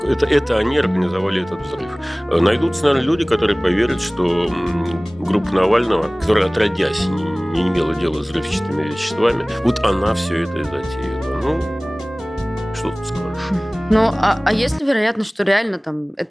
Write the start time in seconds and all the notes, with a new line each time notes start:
Already playing: B3 F4 A4
0.05 C#2 C#3
0.24 B3 F4 A4
0.44 B4
0.64 A4
0.82 F#2 F#3 B3 E4 A4
1.02 B4
1.19 B3 E4 A4
1.41 A4
1.59 C#2 C#3
1.78 B3 E4 F#4 A4
1.97 D#4
2.16 F4
2.35 F2 D#3 A3 C#4
2.55 D#3 A3 C#4
2.93 D#3 A3 C#4
3.12 C#2 F2
3.32 G#4
3.51 D#3 A3 C#4 A4
3.71 G#4
3.89 A#1 A#2 F3 G#3 C#4, kick, cross-stick, closed hi-hat
4.09 A#4, closed hi-hat
4.28 G#4, closed hi-hat
4.46 F3 G#3 C#4 F4, kick, closed hi-hat
4.66 F2, kick, cross-stick, closed hi-hat
4.86 F3 G#3 C#4, closed hi-hat
5.06 cross-stick, closed hi-hat
5.24 F#3 A3 D4 F4, closed hi-hat
5.43 B1 B2 D4, kick, closed hi-hat
5.63 E4, closed hi-hat
5.83 cross-stick, closed hi-hat
6.01 G#3 D4 F#4, closed hi-hat
6.20 E2 E3 E4, kick, closed hi-hat
6.40 G#3 D4 F#4, cross-stick, closed hi-hat
6.59 A#4, closed hi-hat
6.78 G#4, closed hi-hat
6.98 F#2 F#3 A#3 C#4 F4, kick, cross-stick, closed hi-hat
7.17 A#4, closed hi-hat
7.36 G#4, closed hi-hat
7.55 A#3 C#4 F4, kick, closed hi-hat
7.75 C#2 C#3, kick, cross-stick, closed hi-hat
7.94 A#3 C#4 F4, closed hi-hat
8.13 cross-stick, closed hi-hat
8.33 A#3 F4 A4, closed hi-hat
8.52 G2 G3 A4, kick, closed hi-hat
8.71 A#4, closed hi-hat
8.91 A4, cross-stick, closed hi-hat
9.10 A#3 E4 G#4 A#4, closed hi-hat
9.29 C2 C3, kick, closed hi-hat
9.48 A#3 E4 G#4 C#5, cross-stick, closed hi-hat
9.68 D#5, closed hi-hat
9.87 C5, closed hi-hat
10.04 F2 F3 C4 E4 A4, kick, cross-stick, closed hi-hat
10.08 A4 E5
10.25 D5, closed hi-hat
10.45 C5, closed hi-hat
10.64 C4 E4 A4, kick, closed hi-hat
10.83 C2 C3, kick, cross-stick, closed hi-hat
11.02 C4 E4 A4, closed hi-hat
11.22 D5, cross-stick, closed hi-hat
11.41 C4 F#4 C5, closed hi-hat
11.58 D2 D3 C4 F#4, kick, closed hi-hat
11.62 B4 E5
11.80 D5, closed hi-hat
11.99 C5, cross-stick, closed hi-hat
12.19 C4 F#4 A4 B4, closed hi-hat
12.38 A1 A2, kick, closed hi-hat
12.57 C4 F#4 B4, cross-stick, closed hi-hat
12.76 A4, closed hi-hat
12.96 G#4, closed hi-hat
13.14 C#2 C#3 F3 C4 D#4 F4 C5 D#5, kick, cross-stick, closed hi-hat
13.34 A#4, closed hi-hat
13.53 G#4, closed hi-hat
13.72 F3 C4 D#4 F4, kick, closed hi-hat
13.91 G#1 G#2 C#4, kick, cross-stick, closed hi-hat
14.11 F3 C4 C#4 D#4, closed hi-hat
14.31 C#4, cross-stick, closed hi-hat
14.50 F3 C4 D#4, closed hi-hat
14.69 C#2 C#3 F3 C4 D#4, kick, closed hi-hat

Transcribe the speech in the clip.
Это, это они организовали этот взрыв. Э, найдутся, наверное, люди, которые поверят, что группа Навального, которая отродясь не, не имела дела с взрывчатыми веществами, вот она все это и затеяла. Ну, Что тут скажешь? Ну, а, а есть ли вероятность, что реально там